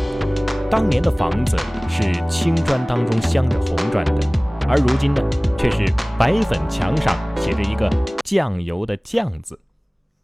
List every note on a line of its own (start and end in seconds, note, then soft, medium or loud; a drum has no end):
0.00 0.19 E1 loud
0.00 4.30 E3 medium
0.00 8.21 G3 medium
0.00 0.71 D4 loud
0.00 4.29 D4 medium
0.00 0.71 F#4 medium
0.00 0.71 G4 medium
0.00 0.71 B4 loud
0.00 4.29 F#5 medium
0.21 0.74 G1 loud
0.36 closed hi-hat medium
0.49 clap loud
0.49 closed hi-hat medium
0.76 1.29 E1 loud
0.76 1.15 D4 medium
0.76 1.15 F#4 medium
0.76 1.15 G4 medium
0.76 1.15 B4 medium
0.92 kick medium
0.92 closed hi-hat medium
1.04 kick loud
1.04 closed hi-hat medium
1.19 1.30 D4 loud
1.19 1.30 F#4 medium
1.19 1.30 G4 medium
1.19 1.30 B4 loud
1.31 1.84 E1 loud
1.47 kick loud
1.47 closed hi-hat medium
1.59 clap loud
1.59 snare soft
1.59 closed hi-hat medium
1.64 snare soft
1.68 snare soft
1.74 snare soft
1.77 snare soft
1.82 2.67 E2 loud
1.82 snare soft
2.02 closed hi-hat medium
2.14 closed hi-hat medium
2.41 snare medium
2.57 closed hi-hat medium
2.69 clap loud
2.69 closed hi-hat medium
2.96 3.10 D4 loud
2.96 3.10 F#4 medium
2.96 3.10 G4 medium
2.96 3.10 B4 loud
3.12 snare medium
3.12 closed hi-hat medium
3.18 snare soft
3.24 3.77 E2 medium
3.24 snare soft
3.24 closed hi-hat medium
3.31 snare soft
3.51 3.76 D4 medium
3.51 3.76 F#4 medium
3.51 3.76 G4 medium
3.51 3.76 B4 loud
3.51 kick loud
3.51 snare soft
3.67 closed hi-hat medium
3.79 3.99 D4 medium
3.79 3.99 F#4 medium
3.79 3.99 G4 medium
3.79 3.99 B4 loud
3.79 clap loud
3.79 closed hi-hat medium
4.06 4.32 D2 loud
4.06 4.20 D4 medium
4.06 4.20 F#4 medium
4.06 4.20 G4 medium
4.06 4.20 B4 medium
4.21 closed hi-hat medium
4.34 4.59 A1 loud
4.34 8.21 A3 medium
4.34 8.21 C#4 medium
4.34 kick loud
4.34 closed hi-hat medium
4.61 5.14 C#2 loud
4.77 closed hi-hat medium
4.89 clap loud
4.89 closed hi-hat medium
5.16 5.69 A1 loud
5.16 5.56 C#4 medium
5.16 5.56 E4 medium
5.16 5.56 G4 medium
5.16 5.55 B4 medium
5.32 kick medium
5.32 closed hi-hat medium
5.44 kick loud
5.44 closed hi-hat medium
5.59 5.70 C#4 medium
5.59 5.70 E4 medium
5.59 5.70 G4 medium
5.59 5.70 B4 loud
5.71 6.24 A1 loud
5.87 kick loud
5.87 closed hi-hat medium
5.99 clap loud
5.99 snare soft
5.99 closed hi-hat medium
6.26 7.07 A1 loud
6.42 closed hi-hat medium
6.54 closed hi-hat medium
6.82 snare medium
6.97 closed hi-hat medium
7.09 7.50 A1 medium
7.09 clap loud
7.09 closed hi-hat medium
7.37 7.50 C#4 medium
7.37 7.50 E4 medium
7.37 7.51 G4 medium
7.37 7.50 B4 loud
7.44 closed hi-hat medium
7.52 8.05 C#2 medium
7.52 snare medium
7.64 closed hi-hat medium
7.91 8.16 C#4 medium
7.91 8.16 E4 medium
7.91 8.16 G4 medium
7.91 8.16 B4 loud
7.91 kick loud
7.91 snare soft
8.07 closed hi-hat medium